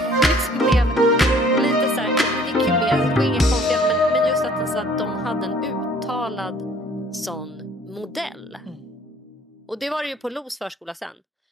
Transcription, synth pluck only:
0.60 0.83 C4 medium
0.60 0.83 D#4 medium
0.60 0.83 G4 medium
0.60 0.84 A#4 medium
0.96 1.12 C4 medium
0.96 1.12 D#4 medium
0.96 1.12 G4 medium
0.96 1.12 A#4 medium
1.21 1.44 C4 medium
1.21 1.44 D#4 medium
1.21 1.44 G4 medium
1.21 1.44 A#4 medium
1.57 1.70 C4 medium
1.57 1.70 D#4 medium
1.57 1.70 G4 medium
1.57 1.70 A#4 medium
2.55 2.78 C4 medium
2.55 2.78 D#4 medium
2.55 2.78 F4 medium
2.55 2.78 A4 medium
2.91 3.07 C4 medium
2.91 3.07 D#4 medium
2.91 3.07 F4 medium
2.91 3.07 A4 medium
3.16 3.37 C4 loud
3.16 3.39 D#4 medium
3.16 3.40 F4 medium
3.16 3.40 G4 loud
3.38 8.31 C4 medium
3.38 8.32 D#4 medium
3.38 8.34 G4 medium
3.38 8.35 A#4 medium

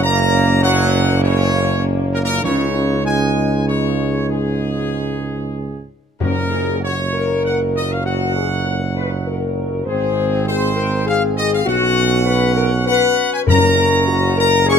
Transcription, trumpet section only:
0.03 0.59 A#5 loud
0.62 1.19 F#5 loud
1.23 1.83 C#5 loud
2.13 2.17 A#4 loud
2.23 2.42 A#4 loud
2.43 3.01 C#5 loud
3.05 3.63 G#5 loud
3.67 4.26 C#5 loud
4.30 5.89 G#4 loud
6.22 6.79 A#4 loud
6.83 7.41 C#5 loud
7.44 7.58 F#5 loud
7.76 7.90 D#5 loud
7.91 8.06 F5 loud
8.05 9.53 F#5 loud
9.87 10.43 G#4 loud
10.47 11.03 C5 loud
11.07 11.21 F5 loud
11.37 11.51 D#5 loud
11.53 11.67 F5 loud
11.68 12.83 F#5 loud
12.87 13.29 F#5 loud
13.33 13.39 G#5 loud
13.48 14.34 A#5 loud
14.38 14.66 A#5 loud
14.68 14.78 C#6 loud

